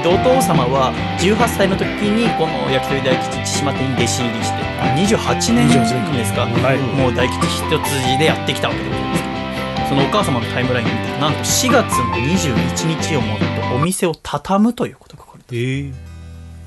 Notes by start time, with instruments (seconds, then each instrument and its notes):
Already playing: overdriven electric guitar F#4
0.09 fingered electric bass D#2, steel-string acoustic guitar D#3 F3 A#3 F4 G4, overdriven electric guitar D#4, grand piano F5, kick, ride
0.21 snare
0.31 steel-string acoustic guitar D#3 F3 A#3 F4 G4, grand piano G5, ride
0.43 kick
0.53 fingered electric bass D#2, snare, ride, tambourine
0.75 steel-string acoustic guitar A#3 F4 G4, ride
0.96 overdriven electric guitar G2 D3 G3, fingered electric bass G2, steel-string acoustic guitar F3 B3 F4 G4, kick, ride
1.17 fingered electric bass F2, steel-string acoustic guitar F3 B3 F4 G4, ride
1.38 fingered electric bass E2, steel-string acoustic guitar G2 D3 F3 B3 F4 G4, snare, ride, tambourine
1.60 fingered electric bass D2, steel-string acoustic guitar F3 B3 F4 G4, snare
1.72 floor tom
1.82 fingered electric bass C2, steel-string acoustic guitar C3 G3 C4 E4 G4, kick, crash
2.02 steel-string acoustic guitar C4 E4 G4, kick, closed hi-hat
2.22 steel-string acoustic guitar C3 G3 C4 E4 G4, grand piano F#5 G5, closed hi-hat
2.26 snare
2.44 steel-string acoustic guitar C4 E4 G4, grand piano E5, closed hi-hat
2.66 fingered electric bass C2, steel-string acoustic guitar G3 C4 E4 G4, grand piano G5, closed hi-hat
2.87 fingered electric bass A1, overdriven electric guitar G3, grand piano E5, kick, closed hi-hat
3.10 steel-string acoustic guitar C3 G3 C4 E4 G4, grand piano G5, snare, closed hi-hat
3.32 fingered electric bass G1, steel-string acoustic guitar G3 B3 D4 G4, grand piano E5, kick, closed hi-hat
3.53 steel-string acoustic guitar G2 D3 G3 B3 D4 G4, grand piano G5, closed hi-hat
3.75 steel-string acoustic guitar G3 B3 D4 G4, grand piano E5, kick, closed hi-hat
3.93 grand piano F#5
3.97 steel-string acoustic guitar G2 D3 G3 B3 D4 G4, grand piano G5, snare, closed hi-hat
4.18 steel-string acoustic guitar G3 B3 D4 G4, grand piano E5, closed hi-hat
4.40 fingered electric bass G1, steel-string acoustic guitar G3 B3 D4 G4, grand piano G5, closed hi-hat
4.60 fingered electric bass E1, overdriven electric guitar G3, grand piano E5, kick, closed hi-hat
4.77 grand piano F#5
4.82 steel-string acoustic guitar G2 D3 G3 B3 D4 G4, grand piano G5, snare, closed hi-hat
5.04 fingered electric bass F1, overdriven electric guitar F3, steel-string acoustic guitar C4 F4 A4, grand piano E5, kick, closed hi-hat
5.26 steel-string acoustic guitar F3 C4 F4 A4, grand piano G5, closed hi-hat
5.48 steel-string acoustic guitar C4 F4 A4, grand piano E5, kick, closed hi-hat
5.68 steel-string acoustic guitar F3 C4 F4 A4, overdriven electric guitar A3, grand piano F5, snare, closed hi-hat
5.90 steel-string acoustic guitar C4 F4 A4, closed hi-hat
6.10 fingered electric bass G1, steel-string acoustic guitar G3 B3 D4 B4, closed hi-hat
6.32 fingered electric bass G1, overdriven electric guitar G3, kick, closed hi-hat
6.55 steel-string acoustic guitar G2 D3 G3 B3 D4 B4, snare, closed hi-hat
6.76 steel-string acoustic guitar G3 B3 D4 B4, closed hi-hat
6.98 fingered electric bass F1, steel-string acoustic guitar F3 C4 F4 A4, kick, closed hi-hat
7.18 steel-string acoustic guitar C4 F4 A4, grand piano B5, kick, closed hi-hat
7.39 steel-string acoustic guitar F3 C4 F4 A4, overdriven electric guitar A3, grand piano D6, snare, closed hi-hat
7.61 steel-string acoustic guitar C4 F4 A4, grand piano B5, closed hi-hat
7.83 fingered electric bass G1, steel-string acoustic guitar G3 B3 D4 G4, grand piano A5, closed hi-hat
8.03 fingered electric bass G1, overdriven electric guitar G3, grand piano G5, kick, closed hi-hat
8.27 steel-string acoustic guitar G2 D3 G3 B3 D4 G4, snare, closed hi-hat
8.48 steel-string acoustic guitar G3 B3 D4 G4, closed hi-hat
8.69 fingered electric bass C2, steel-string acoustic guitar C3 G3 C4 E4 G4, kick, closed hi-hat, tambourine
8.90 steel-string acoustic guitar C4 E4 G4, kick, closed hi-hat
9.12 steel-string acoustic guitar C3 G3 C4 E4 G4, snare, closed hi-hat, tambourine
9.35 steel-string acoustic guitar C4 E4 G4, closed hi-hat, tambourine
9.56 fingered electric bass C2, steel-string acoustic guitar G3 C4 E4 G4, closed hi-hat
9.75 fingered electric bass D2, overdriven electric guitar G3, grand piano G5, kick, closed hi-hat, tambourine
9.97 steel-string acoustic guitar C3 G3 C4 E4 G4, grand piano A#5, snare, closed hi-hat, tambourine
10.17 fingered electric bass G1, steel-string acoustic guitar D4 G4, grand piano D6, kick
10.21 steel-string acoustic guitar G3 B3, closed hi-hat, tambourine
10.42 steel-string acoustic guitar G2 D3 G3 B3 D4 G4, closed hi-hat, tambourine
10.63 steel-string acoustic guitar G3 B3 D4 G4, kick, closed hi-hat
10.85 steel-string acoustic guitar G2 D3 G3 B3 D4 G4, snare, closed hi-hat, tambourine
11.05 steel-string acoustic guitar G3 B3 D4 G4, closed hi-hat, tambourine
11.19 snare
11.28 fingered electric bass G1, steel-string acoustic guitar G3 B3 D4 G4, closed hi-hat
11.48 fingered electric bass G1, overdriven electric guitar G3, kick, closed hi-hat, tambourine
11.69 steel-string acoustic guitar G2 D3 G3 B3 D4 G4, grand piano D6, snare, closed hi-hat, tambourine
11.92 fingered electric bass F1, overdriven electric guitar F3, steel-string acoustic guitar C4 F4 A4, grand piano C6, kick, closed hi-hat, tambourine
12.12 steel-string acoustic guitar F3 C4 F4 A4, grand piano A5, closed hi-hat, tambourine
12.34 steel-string acoustic guitar C4 F4 A4, kick, closed hi-hat
12.56 steel-string acoustic guitar F3 C4 F4 A4, overdriven electric guitar A3, snare, closed hi-hat, tambourine
12.78 steel-string acoustic guitar C4 F4 A4, closed hi-hat, tambourine
12.98 fingered electric bass G1, steel-string acoustic guitar G3 B3 D4 B4, closed hi-hat
13.19 fingered electric bass G1, overdriven electric guitar G3, kick, closed hi-hat, tambourine
13.40 steel-string acoustic guitar G2 D3 G3 B3 D4 B4, snare, closed hi-hat, tambourine
13.62 steel-string acoustic guitar G3 B3 D4 B4, grand piano B5, closed hi-hat, tambourine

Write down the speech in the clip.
でお父様は18歳の時にこの焼き鳥大吉千島店に弟子入りしてだから28 28年ですか？はい。もう大吉一筋でやってきたわけでございますけども。そのお母様のタイムラインを見たらなんと4月の21日をもってお店を畳むということが書かれている